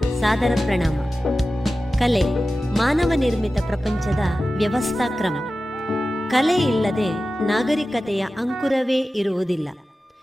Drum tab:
CC |x---------------|----------------|----------------|----------------|
HH |--x-x-x-x-x-x-x-|x-xxx-xxx-x-----|----------------|----------------|
SD |----o-------o---|----o-------o---|----------------|----------------|
T1 |----------------|-------------o--|----------------|----------------|
T2 |----------------|--------------o-|----------------|----------------|
FT |----------------|---------------o|----------------|----------------|
BD |o-----o---o---o-|o-----o---o-----|----------------|----------------|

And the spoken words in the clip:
ಸಾದರ ಪ್ರಣಾಮ. ಕಲೆ, ಮಾನವ ನಿರ್ಮಿತ ಪ್ರಪಂಚದ ವ್ಯವಸ್ಥಾ ಕ್ರಮ. ಕಲೆ ಇಲ್ಲದೆ ನಾಗರಿಕತೆಯ ಅಂಕುರವೇ ಇರುವುದಿಲ್ಲ.